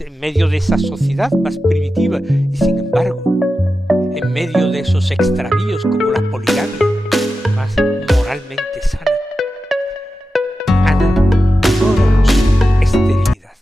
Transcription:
0.35 F#2 A4
0.67 F#3 A3 C#4 E4
0.84 B4
1.00 C#3
1.32 F#3 A3 C#4 E4 C#5
1.64 F#2 A4
1.96 F#3 A3 C#4 E4 B4
2.29 C#3
2.61 F#3 A3 C#4 E4 C#5
2.93 B2 B4
3.25 F#3 B3 D4 F#4
3.42 C#5
3.58 F#2
3.90 F#3 B3 D4 F#4 D5
4.22 B2 B4
4.55 F#3 B3 D4 F#4 C#5
4.87 F#2
5.19 F#3 B3 D4 F#4 B4
5.51 G#2 G#4
5.84 G#3 B3 D4 G#4
6.00 A4
6.16 G#2, cross-stick
6.48 G#3 B3 D4 G#4 B4, finger snap, snare
6.80 G#2 G#4
7.13 G#3 B3 D4 G#4 B4, finger snap, snare
7.45 G#2, cross-stick
7.77 G#3 B3 D4 G#4 C#5
8.09 B4, kick, snare
8.58 C#5
9.06 D5
9.39 B4
9.71 C#5
10.35 B4
10.67 F#1 F#3
10.99 E4 F#4
11.16 F#1 A3 C#4 E4 F#4
11.32 E4, cross-stick
11.64 G#1 E4 F#4, finger snap, snare
11.80 A3 C#4 E4 F#4
11.96 F#1 A3
12.28 A3 C#4 E4 F#4 C#5, finger snap, snare
12.45 F#1
12.61 F#4, cross-stick
12.93 F#1 A3 C#4 E4 F#4 C#5
13.25 B1 B2, closed hi-hat

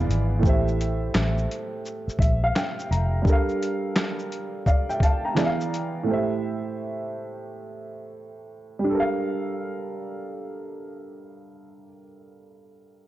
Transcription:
Already playing: D3 E3 B3 G#4 D5 F5
0.09 G#1, closed hi-hat, shaker
0.39 A2 A3
0.43 A1 G4 C5, kick, shaker
0.49 E5
0.68 shaker
0.81 closed hi-hat, shaker
1.15 A1, snare, clap, shaker
1.38 shaker
1.51 closed hi-hat, shaker
1.86 shaker
2.08 muted fingered electric bass stroke, shaker
2.19 A#1 E5, kick, closed hi-hat, shaker
2.44 F5
2.56 G5, snare, clap, shaker
2.79 shaker
2.91 F1 A#5, closed hi-hat, shaker
3.22 G3 D4, kick
3.27 A4 A#4, shaker
3.32 F5
3.49 shaker
3.63 closed hi-hat, shaker
3.96 snare, clap, shaker
4.19 shaker
4.32 closed hi-hat, shaker
4.66 D5 F5, kick, shaker
4.89 E5 G5, shaker
5.00 F5 A5, kick, closed hi-hat, shaker
5.25 G5 A#5
5.35 E3 B3 G#4 D5, snare, clap, shaker
5.40 E5
5.46 F5
5.61 shaker
5.74 closed hi-hat, shaker
6.03 A2 A3
6.08 G4 C5
6.13 E5
8.79 G3
8.84 D4
8.90 A4
8.95 A#4
9.00 F5

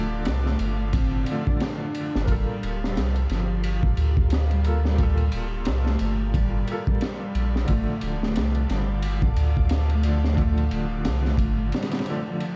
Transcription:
Already playing: D1 D3 F3 A3 A4 D5 F5 D6
0.25 C2, snare, ride
0.46 A3, snare
0.59 G1, ride
0.93 C4, kick, ride
1.24 D3 F3, ride
1.31 A3
1.46 D4, kick
1.60 snare, ride
1.81 D4
1.95 ride
2.16 G1, snare
2.25 G1 G3 A#3 F4 G4 D5, kick, ride
2.32 A4
2.63 D1, ride
2.83 G3, snare
2.96 C2, snare, ride
3.16 ride
3.29 G1 F3, snare, ride
3.64 ride
3.83 kick
3.97 D2, ride
4.17 kick
4.30 snare, ride
4.51 G3, ride
4.63 A#3 F4 A4, ride
4.85 G3, snare
4.96 A#2 F4, kick, ride
5.03 A4
5.17 ride
5.32 D1, ride
5.65 C2, snare, ride
5.86 A3, snare
5.99 G1, ride
6.34 G3, kick, ride
6.65 A#3 F4, ride
6.72 A4
6.87 G3, kick
7.01 snare, ride
7.21 G3
7.35 A#1, ride
7.56 snare
7.65 G1 D3 F3 A3 A4 F5 D6, kick, ride
7.72 A3
8.01 D1, ride
8.21 A3, snare
8.36 C2, snare, ride
8.55 ride
8.69 G1 G3, snare, ride
9.02 ride
9.22 kick
9.36 D2, ride
9.57 kick
9.69 snare, ride
9.90 A3, ride
10.02 D3 F3 A3, ride
10.24 A3, snare
10.35 D3 F3, kick, ride
10.41 A3
10.58 ride
10.71 D1, ride
11.05 C2, snare, ride
11.25 A3, snare
11.38 G1, kick, ride
11.72 G3, snare, ride
11.82 snare, ride
11.91 snare, ride
11.99 snare, ride
12.04 D3 F3, ride
12.10 A3
12.26 F3
12.40 ride

